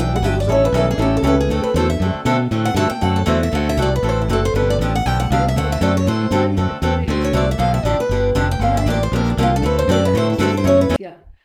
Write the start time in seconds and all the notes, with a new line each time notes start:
Already playing: B1 E3 B3 D4 G4
0.00 G5
0.16 F#5
0.22 G1 E3 B3 D4 G4 E5
0.40 D5
0.48 A1 E3 G3 C#4 E4 A4
0.52 C#5
0.65 B4
0.72 B1 E3 G3 C#4 E4 A4
0.77 A4
0.91 G#4
0.98 A1 E3 G3 C#4 E4 A4
1.02 G4
1.17 A4
1.23 C#2 E3 G3 C#4 E4 A4
1.27 B4
1.41 G#4
1.49 D2 D3 A3 C4 F#4 A4
1.64 B4
1.74 E2 D3 A3 C4 F#4 A4 C5
1.90 E5
2.00 F#2 D3 A3 C4 F#4 A4
2.15 muted fingered electric bass stroke
2.25 B2 D3 A3 C4 F#4 A4
2.51 A2 D3 A3 C4 F#4 A4
2.65 F#5
2.74 G2 D3 A3 C4 F#4 A4 A5
2.90 G5, muted fingered electric bass stroke
3.01 F#2 D3 A3 C4 F#4 A4 F#5
3.16 A4
3.26 E2 D3 A3 C4 F#4 A4 C5
3.43 E5
3.51 D2 D3 A3 C4 F#4 A4 F#5
3.69 E5
3.77 C2 D3 A3 C4 F#4 A4
3.82 D5
3.96 B4
4.03 A1 D3 A3 C4 F#4 A4
4.09 C5
4.22 E4
4.28 F#1 D3 A3 C4 F#4 A4
4.33 A4
4.45 C5
4.54 G1 D3 F3 B3 D4 G4 B4
4.70 D5
4.79 A1 D3 F3 B3 D4 G4
4.95 F#5
5.06 B1 D3 F3 B3 D4 G4 G5
5.20 F#5
5.30 C2 D3 F3 B3 D4 G4 F5
5.48 E5
5.56 D2 D3 A3 C4 F#4 A4 F#5
5.72 E5
5.81 F#2 D3 A3 C4 F#4 A4 D5
5.97 C#5
6.07 A2 D3 A3 C4 F#4 A4 C5
6.31 G2 D3 A3 C4 F#4 A4
6.57 F#2 D3 A3 C4 F#4 A4
6.71 muted fingered electric bass stroke
6.82 E2 D3 A3 C4 F#4 A4
7.08 D2 D3 A3 C4 F#4 A4 C5
7.24 C#5
7.33 C2 D3 A3 C4 F#4 A4 D5
7.51 E5
7.58 B1 D3 F3 B3 D4 G4 F5
7.74 E5
7.83 A1 D3 F3 B3 D4 G4 D5
8.00 B4
8.09 G1 D3 F3 B3 D4 G4
8.35 F1 D3 F3 B3 D4 G4
8.51 G5
8.59 G1 D3 F3 A#3 D4 G4 F5
8.77 E5
8.86 A1 D3 F3 A#3 D4 G4
8.90 D5
9.03 C5
9.12 A#1 D3 F3 A#3 D4 G4
9.16 A#4
9.30 D4
9.37 C2 D3 F3 A#3 D4 G4
9.43 F4
9.56 A4
9.62 D2 D3 A3 C4 F#4 A4 B4
9.79 C5
9.88 F#2 D3 A3 C4 F#4 A4 D5
10.05 B4
10.14 A2 D3 A3 C4 F#4 A4 C5
10.30 E4
10.38 G2 D3 A3 C4 F#4 A4
10.43 A4
10.57 C5
10.64 F#2 C#3 E3 A3 C#4 F#4 C#5
10.81 B4
10.89 E2 C#3 E3 A3 C#4 F#4